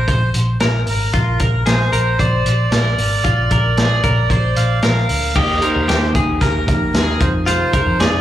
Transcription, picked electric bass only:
0, 0, Header, 1, 2, 480
1, 0, Start_track
1, 0, Tempo, 528169
1, 1031, Time_signature, 4, 2, 24, 8
1, 7457, End_track
2, 0, Start_track
2, 0, Title_t, "Picked electric bass"
2, 0, Program_c, 0, 34
2, 74, Note_on_c, 0, 34, 81
2, 270, Note_off_c, 0, 34, 0
2, 315, Note_on_c, 0, 34, 90
2, 511, Note_off_c, 0, 34, 0
2, 557, Note_on_c, 0, 34, 86
2, 752, Note_off_c, 0, 34, 0
2, 795, Note_on_c, 0, 32, 80
2, 991, Note_off_c, 0, 32, 0
2, 1036, Note_on_c, 0, 34, 94
2, 1231, Note_off_c, 0, 34, 0
2, 1277, Note_on_c, 0, 34, 84
2, 1472, Note_off_c, 0, 34, 0
2, 1513, Note_on_c, 0, 34, 83
2, 1709, Note_off_c, 0, 34, 0
2, 1757, Note_on_c, 0, 34, 87
2, 1952, Note_off_c, 0, 34, 0
2, 1995, Note_on_c, 0, 34, 85
2, 2191, Note_off_c, 0, 34, 0
2, 2228, Note_on_c, 0, 34, 87
2, 2427, Note_off_c, 0, 34, 0
2, 2471, Note_on_c, 0, 34, 85
2, 2668, Note_off_c, 0, 34, 0
2, 2712, Note_on_c, 0, 32, 81
2, 2909, Note_off_c, 0, 32, 0
2, 2953, Note_on_c, 0, 34, 89
2, 3149, Note_off_c, 0, 34, 0
2, 3191, Note_on_c, 0, 34, 93
2, 3388, Note_off_c, 0, 34, 0
2, 3426, Note_on_c, 0, 34, 85
2, 3626, Note_off_c, 0, 34, 0
2, 3674, Note_on_c, 0, 34, 89
2, 3870, Note_off_c, 0, 34, 0
2, 3908, Note_on_c, 0, 34, 86
2, 4107, Note_off_c, 0, 34, 0
2, 4151, Note_on_c, 0, 34, 84
2, 4348, Note_off_c, 0, 34, 0
2, 4391, Note_on_c, 0, 34, 75
2, 4588, Note_off_c, 0, 34, 0
2, 4629, Note_on_c, 0, 38, 81
2, 4827, Note_off_c, 0, 38, 0
2, 4872, Note_on_c, 0, 39, 95
2, 5069, Note_off_c, 0, 39, 0
2, 5236, Note_on_c, 0, 39, 87
2, 5333, Note_off_c, 0, 39, 0
2, 5349, Note_on_c, 0, 39, 96
2, 5547, Note_off_c, 0, 39, 0
2, 5592, Note_on_c, 0, 39, 92
2, 5789, Note_off_c, 0, 39, 0
2, 5829, Note_on_c, 0, 39, 91
2, 6073, Note_off_c, 0, 39, 0
2, 6073, Note_on_c, 0, 41, 81
2, 6269, Note_off_c, 0, 41, 0
2, 6307, Note_on_c, 0, 39, 91
2, 6506, Note_off_c, 0, 39, 0
2, 6553, Note_on_c, 0, 41, 103
2, 6946, Note_off_c, 0, 41, 0
2, 7148, Note_on_c, 0, 41, 96
2, 7248, Note_off_c, 0, 41, 0
2, 7269, Note_on_c, 0, 41, 93
2, 7457, Note_off_c, 0, 41, 0
2, 7457, End_track
0, 0, End_of_file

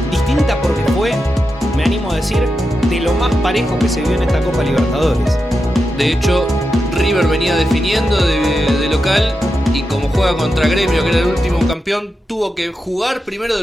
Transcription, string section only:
0, 0, Header, 1, 2, 480
1, 0, Start_track
1, 0, Key_signature, 4, "minor"
1, 0, Tempo, 487805
1, 387, Time_signature, 4, 2, 24, 8
1, 11542, End_track
2, 0, Start_track
2, 0, Title_t, "String section"
2, 0, Program_c, 0, 48
2, 0, Note_on_c, 0, 49, 85
2, 0, Note_on_c, 0, 52, 80
2, 0, Note_on_c, 0, 56, 80
2, 0, Note_on_c, 0, 64, 77
2, 0, Note_on_c, 0, 68, 94
2, 2269, Note_off_c, 0, 49, 0
2, 2269, Note_off_c, 0, 52, 0
2, 2269, Note_off_c, 0, 56, 0
2, 2269, Note_off_c, 0, 64, 0
2, 2269, Note_off_c, 0, 68, 0
2, 2306, Note_on_c, 0, 51, 90
2, 2306, Note_on_c, 0, 59, 78
2, 2306, Note_on_c, 0, 61, 76
2, 2307, Note_on_c, 0, 54, 80
2, 2307, Note_on_c, 0, 66, 95
2, 4207, Note_off_c, 0, 66, 0
2, 4227, Note_on_c, 0, 68, 94
2, 6108, Note_off_c, 0, 51, 0
2, 6108, Note_off_c, 0, 54, 0
2, 6108, Note_off_c, 0, 59, 0
2, 6108, Note_off_c, 0, 61, 0
2, 6148, Note_on_c, 0, 56, 81
2, 6149, Note_on_c, 0, 52, 80
2, 6149, Note_on_c, 0, 64, 78
2, 6150, Note_on_c, 0, 49, 85
2, 9948, Note_off_c, 0, 68, 0
2, 9949, Note_off_c, 0, 52, 0
2, 9949, Note_off_c, 0, 56, 0
2, 9949, Note_off_c, 0, 64, 0
2, 9950, Note_off_c, 0, 49, 0
2, 9985, Note_on_c, 0, 51, 89
2, 9985, Note_on_c, 0, 59, 80
2, 9986, Note_on_c, 0, 54, 81
2, 9986, Note_on_c, 0, 61, 82
2, 9986, Note_on_c, 0, 66, 100
2, 11542, Note_off_c, 0, 51, 0
2, 11542, Note_off_c, 0, 54, 0
2, 11542, Note_off_c, 0, 59, 0
2, 11542, Note_off_c, 0, 61, 0
2, 11542, Note_off_c, 0, 66, 0
2, 11542, End_track
0, 0, End_of_file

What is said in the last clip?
Distinta porque fue, me animo a decir, de lo más parejo que se vio en esta Copa Libertadores. De hecho, River venía definiendo de, de local y como juega contra Gremio, que era el último campeón, tuvo que jugar primero de